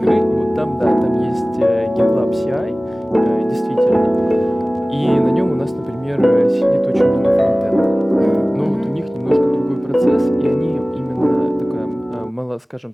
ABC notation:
X:1
M:4/4
L:1/16
Q:"Swing 16ths" 1/4=78
K:F#m
V:1 name="Kalimba"
A8 c2 c3 z3 | A3 B A2 A3 z6 z | B2 c2 B c e6 z4 | A3 B A2 A3 z6 z |]
V:2 name="Upright piano"
[F,A,B,Eg]4 [F,A,B,Eg]6 [F,A,B,EA]6 | [F,A,B,Eg]4 [F,A,B,Eg]6 [F,A,B,EA]6 | [=G,B,CEB]4 [G,B,CEB]4 [G,=CDE_B]2 [G,CD^DEB]6 | [F,B,CDA]4 [F,B,CDA]6 [F,B,CDA]6 |]